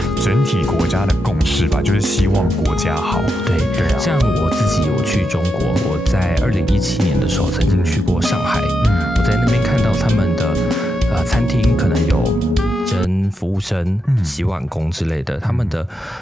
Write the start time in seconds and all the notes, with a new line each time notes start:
Already playing: F1 G#3 B3 C#4 F4 G#4 A#4 C#5
0.01 G#4, closed hi-hat
0.15 A#1 G#3 C#4 F4 A#4, closed hi-hat
0.48 closed hi-hat
0.62 B1 G#3 C#4 F4 A#4, snare, closed hi-hat
0.79 A#1, snare
0.95 snare
1.10 A#1, kick, closed hi-hat
1.25 closed hi-hat
1.40 C#2 G#3 C#4 F4 A#4, kick, closed hi-hat
1.57 closed hi-hat
1.71 A#1 G#3 C#4 F4 G#4, kick, closed hi-hat
1.88 closed hi-hat
2.04 snare
2.17 F1 G#3 C#4 F4 A#4, kick, closed hi-hat
2.33 G#1 G#3 B3 F#4 A#4, closed hi-hat
2.49 D#2, snare, closed hi-hat
2.65 G#1 G#4, kick, closed hi-hat
2.82 closed hi-hat
2.97 closed hi-hat
3.10 A#1 G#3 B3 F#4 G#4 A#4, closed hi-hat
3.28 snare
3.44 snare, closed hi-hat
3.58 B1 C#5, snare, closed hi-hat
3.74 closed hi-hat
3.88 G#3 B3 F#4 G#4, kick, closed hi-hat
4.19 G#1 G#3 B3 F#4 A#4 D#5, kick, closed hi-hat
4.36 closed hi-hat
4.52 snare
4.66 G#1 G#3 A#3 F#4 A#4, closed hi-hat
4.73 B3
4.82 G#2 C#5, closed hi-hat
4.98 closed hi-hat
5.12 C#2 E3 C#4 D#4 B4, closed hi-hat
5.19 F3
5.29 closed hi-hat
5.45 closed hi-hat
5.59 B1 F3 C#4 D#4 B4, closed hi-hat
5.76 snare
5.92 closed hi-hat
6.06 B1, kick, closed hi-hat
6.22 closed hi-hat
6.37 D#2 F3 C#4 D#4 B4, kick, closed hi-hat
6.53 closed hi-hat
6.68 B1 F3 C#4 D#4 B4, kick, closed hi-hat
6.84 closed hi-hat
7.00 snare
7.13 F#1 F3 C#4 D#4 B4, closed hi-hat
7.30 F#1, open hi-hat
7.46 F1, snare, closed hi-hat
7.60 A#1 F3 A#3 C#4 G4, kick, closed hi-hat
7.68 G#4
7.92 closed hi-hat
8.07 B1 F3 A#3 C#4 G#4, closed hi-hat
8.24 D#5, snare
8.54 C#2, snare, closed hi-hat
8.69 closed hi-hat
8.84 F3 A#3 C#4 A#4 F5, kick, closed hi-hat
9.00 closed hi-hat
9.16 A#1 F3 A#3 C#4 F#4, kick, closed hi-hat
9.24 G#4
9.31 closed hi-hat
9.47 G#1 C#5, snare
9.62 F3 A#3 C#4 D#4, closed hi-hat
9.78 F1, closed hi-hat
9.93 snare, closed hi-hat
10.09 A#1 F3 A#3 C#4 G#4 C#5, closed hi-hat
10.40 closed hi-hat
10.55 B1 F3 A#3 C#4 G#4, snare, closed hi-hat
10.71 snare
11.01 A#1, kick, closed hi-hat
11.17 closed hi-hat
11.32 A#1 F3 A#3 C#4 D#4, kick, closed hi-hat
11.48 closed hi-hat
11.63 C#2 F3 A#3 C4 G#4, kick, closed hi-hat
11.71 C#4
11.79 closed hi-hat
11.95 snare
12.10 A#1 F3 A#3 C#4 A#4, kick
12.25 G#1 F#3 A#3 B3 G#4, closed hi-hat
12.41 D#2, closed hi-hat
12.56 G#1 G#4, kick, closed hi-hat
12.88 closed hi-hat
12.98 A4